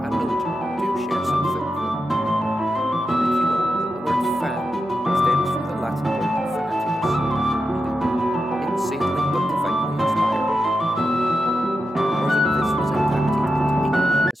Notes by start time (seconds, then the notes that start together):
Already playing: A2
0.12 E1 E2 B5
0.28 B2 B5
0.45 E3 A5
0.61 B3 G5
0.78 G3 B5
0.94 B2
1.11 F#1 F#2 D6
1.26 D3 D6
1.44 F#3 C6
1.55 C6
1.60 D4 B5
1.76 A3 D6
1.94 D3
2.10 A1 A2 C6
2.26 E3 C6
2.42 A3 A5
2.59 E4 B5
2.75 C4 C6
2.92 E3 D6
3.08 E1 E2 E6
3.25 B2
3.42 E3
3.58 B3
3.74 G3
3.90 B2
4.06 E1 E2 B5
4.23 B2 B5
4.40 E3 A5
4.57 B3 G5
4.73 G3 B5
4.89 B2 B5
5.05 F#1 F#2 D6
5.22 D3
5.39 F#3
5.56 D4
5.72 A3
5.88 D3
6.05 A1 A2 A5
6.21 E3 A5
6.37 C4 G5
6.53 A4 F#5
6.70 E4 A5
6.87 E3 A5
7.03 D1 D2 D6
7.14 E6
7.19 A2 D6
7.31 C6
7.36 D3 D6
7.52 A3
7.69 F#3
7.85 A2
8.01 E1 E2 B5
8.18 B2 B5
8.34 E3 A5
8.51 B3 G5
8.68 G3 B5
8.84 B2
9.00 F#1 F#2 D6
9.16 D3 D6
9.33 F#3 C6
9.49 D4 B5
9.65 A3 D6
9.82 D3
9.99 A1 A2 C6
10.16 E3 C6
10.32 C4 A5
10.48 A4 B5
10.64 E4 C6
10.80 E3 D6
10.96 E1 E2 E6
11.13 B2
11.29 E3
11.46 B3
11.63 G3
11.79 B2
11.95 G1 G2 D6
12.11 D3 G3 A3
12.27 D3 G3 A3 F#6
12.45 D2 E6
12.61 D3 G3 A3 D6
12.77 D3 G3 A3 B5
12.94 D1 D2 A5
13.10 D3 G3 A3 A5
13.26 D3 G3 A3 B5
13.43 D2 A5
13.60 D3 G3 A3
13.77 D3 G3 A3
13.93 F#1 F#2 F#6
14.09 D3 F#3 A3
14.25 D3 F#3 A3 A6